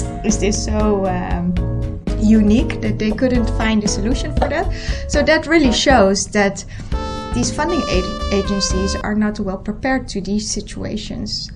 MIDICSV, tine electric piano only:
0, 0, Header, 1, 2, 480
1, 0, Start_track
1, 0, Key_signature, -5, "minor"
1, 0, Tempo, 509771
1, 1484, Time_signature, 7, 3, 24, 8
1, 8486, End_track
2, 0, Start_track
2, 0, Title_t, "Tine electric piano"
2, 0, Program_c, 0, 4
2, 0, Note_on_c, 0, 58, 92
2, 0, Note_on_c, 0, 63, 82
2, 0, Note_on_c, 0, 68, 79
2, 0, Note_on_c, 0, 73, 96
2, 49, Note_on_c, 0, 77, 92
2, 134, Note_off_c, 0, 58, 0
2, 135, Note_off_c, 0, 63, 0
2, 139, Note_off_c, 0, 68, 0
2, 140, Note_off_c, 0, 73, 0
2, 282, Note_on_c, 0, 58, 69
2, 285, Note_on_c, 0, 63, 61
2, 285, Note_on_c, 0, 73, 81
2, 286, Note_on_c, 0, 68, 60
2, 616, Note_off_c, 0, 58, 0
2, 618, Note_off_c, 0, 63, 0
2, 618, Note_off_c, 0, 68, 0
2, 618, Note_off_c, 0, 73, 0
2, 729, Note_off_c, 0, 77, 0
2, 743, Note_on_c, 0, 58, 62
2, 750, Note_on_c, 0, 63, 57
2, 752, Note_on_c, 0, 73, 67
2, 754, Note_on_c, 0, 68, 57
2, 776, Note_off_c, 0, 73, 0
2, 787, Note_on_c, 0, 73, 78
2, 1253, Note_off_c, 0, 58, 0
2, 1257, Note_off_c, 0, 63, 0
2, 1259, Note_off_c, 0, 68, 0
2, 1458, Note_off_c, 0, 73, 0
2, 1476, Note_on_c, 0, 58, 73
2, 1477, Note_on_c, 0, 63, 72
2, 1483, Note_on_c, 0, 68, 64
2, 1488, Note_on_c, 0, 73, 86
2, 1813, Note_off_c, 0, 58, 0
2, 1814, Note_off_c, 0, 63, 0
2, 1817, Note_off_c, 0, 68, 0
2, 1819, Note_off_c, 0, 73, 0
2, 1966, Note_on_c, 0, 58, 67
2, 1970, Note_on_c, 0, 63, 65
2, 1971, Note_on_c, 0, 68, 69
2, 1976, Note_on_c, 0, 75, 79
2, 2218, Note_on_c, 0, 73, 73
2, 2298, Note_off_c, 0, 58, 0
2, 2300, Note_off_c, 0, 63, 0
2, 2301, Note_off_c, 0, 68, 0
2, 2303, Note_off_c, 0, 75, 0
2, 2447, Note_on_c, 0, 58, 63
2, 2450, Note_on_c, 0, 70, 71
2, 2454, Note_on_c, 0, 63, 61
2, 2455, Note_on_c, 0, 68, 62
2, 2658, Note_off_c, 0, 73, 0
2, 2945, Note_off_c, 0, 58, 0
2, 2947, Note_off_c, 0, 70, 0
2, 2948, Note_off_c, 0, 63, 0
2, 2949, Note_off_c, 0, 68, 0
2, 3164, Note_on_c, 0, 59, 96
2, 3165, Note_on_c, 0, 69, 89
2, 3167, Note_on_c, 0, 73, 104
2, 3168, Note_on_c, 0, 64, 91
2, 3497, Note_off_c, 0, 59, 0
2, 3497, Note_off_c, 0, 69, 0
2, 3499, Note_off_c, 0, 64, 0
2, 3499, Note_off_c, 0, 73, 0
2, 3646, Note_on_c, 0, 59, 83
2, 3647, Note_on_c, 0, 64, 86
2, 3651, Note_on_c, 0, 69, 76
2, 3654, Note_on_c, 0, 71, 97
2, 3897, Note_on_c, 0, 76, 90
2, 3978, Note_off_c, 0, 59, 0
2, 3978, Note_off_c, 0, 64, 0
2, 3981, Note_off_c, 0, 69, 0
2, 3982, Note_off_c, 0, 71, 0
2, 4123, Note_off_c, 0, 76, 0
2, 4126, Note_on_c, 0, 59, 67
2, 4129, Note_on_c, 0, 64, 59
2, 4133, Note_on_c, 0, 69, 59
2, 4135, Note_on_c, 0, 76, 70
2, 4625, Note_off_c, 0, 59, 0
2, 4626, Note_off_c, 0, 64, 0
2, 4628, Note_off_c, 0, 69, 0
2, 4629, Note_off_c, 0, 76, 0
2, 4635, Note_on_c, 0, 73, 70
2, 4840, Note_off_c, 0, 73, 0
2, 4842, Note_on_c, 0, 66, 96
2, 4844, Note_on_c, 0, 63, 92
2, 4845, Note_on_c, 0, 70, 98
2, 4846, Note_on_c, 0, 78, 97
2, 4850, Note_on_c, 0, 75, 88
2, 4851, Note_on_c, 0, 73, 95
2, 4919, Note_off_c, 0, 66, 0
2, 4921, Note_off_c, 0, 63, 0
2, 4921, Note_off_c, 0, 70, 0
2, 4922, Note_off_c, 0, 78, 0
2, 4924, Note_off_c, 0, 75, 0
2, 4925, Note_off_c, 0, 73, 0
2, 5320, Note_on_c, 0, 63, 101
2, 5321, Note_on_c, 0, 66, 111
2, 5321, Note_on_c, 0, 70, 98
2, 5342, Note_on_c, 0, 73, 91
2, 5342, Note_on_c, 0, 75, 100
2, 5344, Note_on_c, 0, 78, 98
2, 5398, Note_off_c, 0, 63, 0
2, 5399, Note_off_c, 0, 66, 0
2, 5399, Note_off_c, 0, 70, 0
2, 5411, Note_off_c, 0, 73, 0
2, 5411, Note_off_c, 0, 75, 0
2, 5413, Note_off_c, 0, 78, 0
2, 5571, Note_on_c, 0, 63, 97
2, 5573, Note_on_c, 0, 66, 96
2, 5577, Note_on_c, 0, 70, 101
2, 5578, Note_on_c, 0, 78, 90
2, 5579, Note_on_c, 0, 73, 87
2, 5579, Note_on_c, 0, 75, 101
2, 5645, Note_off_c, 0, 63, 0
2, 5646, Note_off_c, 0, 66, 0
2, 5648, Note_off_c, 0, 70, 0
2, 5649, Note_off_c, 0, 78, 0
2, 5650, Note_off_c, 0, 73, 0
2, 5650, Note_off_c, 0, 75, 0
2, 6520, Note_on_c, 0, 57, 69
2, 6521, Note_on_c, 0, 62, 71
2, 6521, Note_on_c, 0, 67, 61
2, 6529, Note_on_c, 0, 72, 80
2, 6856, Note_off_c, 0, 57, 0
2, 6856, Note_off_c, 0, 62, 0
2, 6856, Note_off_c, 0, 67, 0
2, 6860, Note_off_c, 0, 72, 0
2, 6991, Note_on_c, 0, 57, 67
2, 6993, Note_on_c, 0, 72, 73
2, 6995, Note_on_c, 0, 67, 59
2, 6997, Note_on_c, 0, 62, 61
2, 7331, Note_off_c, 0, 57, 0
2, 7333, Note_off_c, 0, 67, 0
2, 7333, Note_off_c, 0, 72, 0
2, 7334, Note_off_c, 0, 62, 0
2, 7473, Note_on_c, 0, 57, 61
2, 7477, Note_on_c, 0, 67, 59
2, 7480, Note_on_c, 0, 62, 57
2, 7482, Note_on_c, 0, 72, 63
2, 7980, Note_off_c, 0, 57, 0
2, 7981, Note_off_c, 0, 67, 0
2, 7983, Note_off_c, 0, 62, 0
2, 7984, Note_off_c, 0, 72, 0
2, 8193, Note_on_c, 0, 62, 69
2, 8194, Note_on_c, 0, 57, 69
2, 8196, Note_on_c, 0, 67, 63
2, 8199, Note_on_c, 0, 74, 79
2, 8486, Note_off_c, 0, 57, 0
2, 8486, Note_off_c, 0, 62, 0
2, 8486, Note_off_c, 0, 67, 0
2, 8486, Note_off_c, 0, 74, 0
2, 8486, End_track
0, 0, End_of_file